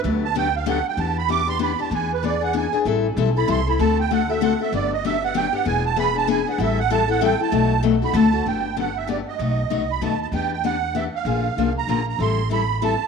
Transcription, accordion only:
X:1
M:3/4
L:1/16
Q:"Swing" 1/4=193
K:G
V:1 name="Accordion"
z2 a2 g2 =f2 ^f2 g2 | [K:Em] a2 b2 d'2 c'2 b2 a2 | ^g2 B2 d2 f2 g3 z | z6 b2 c'2 b2 |
a2 g2 f2 e2 f2 e2 | d2 ^d2 e2 f2 g2 f2 | ^g2 a2 b2 a2 g2 f2 | e2 f2 a2 f2 g2 a2- |
a4 z2 b2 a4 | [K:G] g4 f2 e2 d2 _e2- | _e6 b2 a2 a2 | g2 g2 f4 e2 =f2- |
=f6 _b4 b2 | c'4 b4 a4 |]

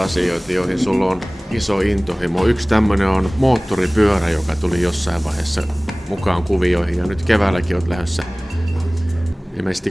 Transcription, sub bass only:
X:1
M:4/4
L:1/16
Q:"Swing 16ths" 1/4=103
K:D
V:1 name="Sub bass" clef=bass
A,,,8 z2 E,,, z C,, z E,,, z | D,,8 A,,, z D,,6 | D,,8 z2 F,, D,, D,,4 | E,,8 B,,, z E,,6 |]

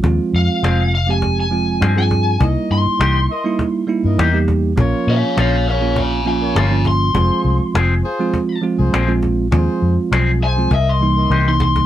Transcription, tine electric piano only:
X:1
M:4/4
L:1/16
Q:"Swing 16ths" 1/4=101
K:Fm
V:1 name="Tine electric piano"
[F,A,CF]6 z [F,A,CG]3 [F,A,CF]3 [F,CFA]3 | [G,B,^D=E]6 z [G,B,DE]3 [G,B,DE]3 [G,B,DG]3 | [F,B,DF]6 z [F,B,DF]3 [F,B,DF]3 [F,B,DF]3 | [F,A,CF]6 z [F,A,CF]3 [F,A,CF]3 [F,A,CF]3 |
[F,A,CF]6 z [F,A,CF] z2 [=E,G,B,^D]3 [E,G,B,D]3 |]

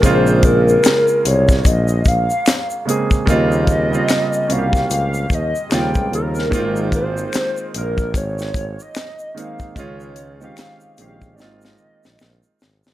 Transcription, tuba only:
X:1
M:4/4
L:1/16
Q:"Swing 16ths" 1/4=74
K:Ab
V:1 name="Tuba" clef=bass
B,,,4 z2 C,,2 B,,,2 B,,, z4 z | E,,4 z2 C,,2 D,,2 E,, z E,, D,, E,,2 | A,,,4 z2 B,,,2 A,,,2 A,,, z4 z | D,,4 z2 B,,,2 A,,,2 B,,, B,,, B,,, z A,,, G,,, |]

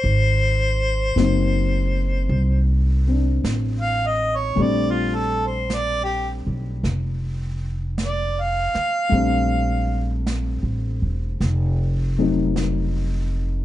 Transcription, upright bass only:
X:1
M:4/4
L:1/8
Q:"Swing" 1/4=53
K:Bb
V:1 name="Upright bass" clef=bass
_A,,,2 _G,,,2 C,,2 =A,,,2 | B,,,3 _C,, F,,,3 z | B,,,2- (3B,,, A,,, =E,,, F,,,4 |]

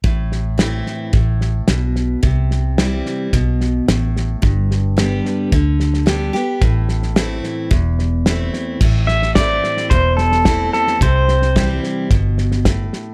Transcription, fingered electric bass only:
X:1
M:4/4
L:1/8
Q:1/4=109
K:Am
V:1 name="Fingered electric bass" clef=bass
A,,,4 A,,,2 B,,,2 | C,,4 B,,,2 A,,,2 | G,,,4 D,,4 | A,,,4 E,,,4 |
A,,,4 E,,,4 | C,,4 G,,,4 |]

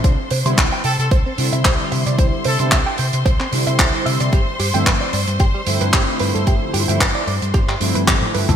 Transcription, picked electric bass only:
X:1
M:4/4
L:1/16
Q:"Swing 16ths" 1/4=112
K:C
V:1 name="Picked electric bass" clef=bass
C,, z C, C, C,, z C, C, C,, z C, C, C,, z C, C, | C,, z C, C, C,, z C, C, C,, z C, C, C,, z C, C, | G,,, z G,, G,, G,,, z G,, G,, G,,, z G,, G,, G,,, z G,, G,, | G,,, z G,, G,, G,,, z G,, G,, G,,, z G,, G,, G,,, z G,, G,, |]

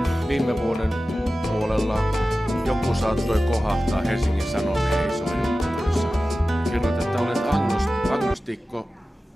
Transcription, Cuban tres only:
X:1
M:4/4
L:1/8
Q:1/4=173
K:Ephr
V:1 name="Cuban tres"
B, ^G2 E2 B,2 E- | E c2 E C A2 C | C G2 F2 C2 F- | F d2 F D A2 B, |
B, ^G2 E2 B,2 D | z B, D G2 B2 G |]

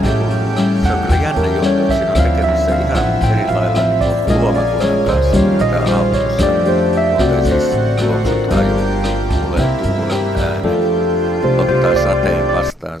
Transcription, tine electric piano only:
X:1
M:4/4
L:1/8
Q:1/4=113
K:F
V:1 name="Tine electric piano"
z3 _g =g B ^c e | f e f _g =g f e d | _e d [c_d] c d e c d | d c e d c4- |
c2 z6 | A3 c c d2 d |]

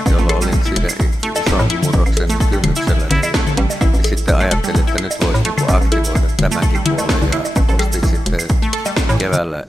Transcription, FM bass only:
X:1
M:4/4
L:1/16
Q:"Swing 16ths" 1/4=128
K:Em
V:1 name="FM bass" clef=bass
A,,, A,,,4 z E,,, z6 A,, z2 | A,,, A,,,4 z E,,, z3 A,,, z3 A,,, z | A,,, A,,,4 z E,,, z6 A,, z2 | A,,, A,,,4 z E,,, z6 C,, z2 |
A,,, A,,,4 z E,,, z6 A,, z2 |]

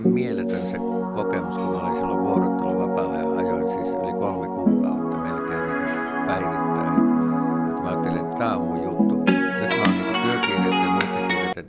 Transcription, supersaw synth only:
X:1
M:4/4
L:1/8
Q:1/4=104
K:F#mix
V:1 name="Supersaw synth"
[F,A,CA]8- | [F,A,CA]8 | [E,B,CG]8- | [E,B,CG]8 |
[F,A,CA]8 |]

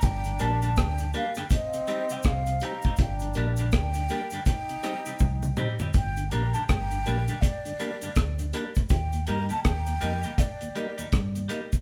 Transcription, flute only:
X:1
M:4/4
L:1/16
Q:"Swing 16ths" 1/4=81
K:Gm
V:1 name="Flute"
g2 a2 g2 f g e3 g f2 b2 | g2 z2 g4 g6 z2 | g2 b a g4 d6 z2 | g2 b a g4 d6 z2 |]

